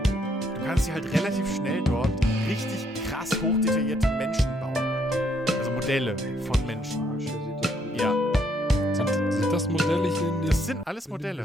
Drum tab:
CC |------------|x-----------|------------|------------|
HH |x-x-x-------|--x-x-x-x-x-|x-x-x-x-x-x-|x-x-x-x-x-x-|
SD |------o-----|------r-----|------r-r---|------r-----|
T2 |----------o-|------------|------------|------------|
FT |-----------o|------------|------------|------------|
BD |o---o-------|o---------o-|o-----------|o---------o-|

CC |------------|
HH |x-x-x-x-x-x-|
SD |------r-r---|
T2 |------------|
FT |------------|
BD |o---------o-|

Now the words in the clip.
du kannst dir halt relativ schnell dort richtig krass hochdetaillierte Menschen bauen. Also Modelle von Menschen. Arsch, hier sieht das gut Ja. aus. Sind, sind das Modelle hier in dem. Das sind alles Modelle.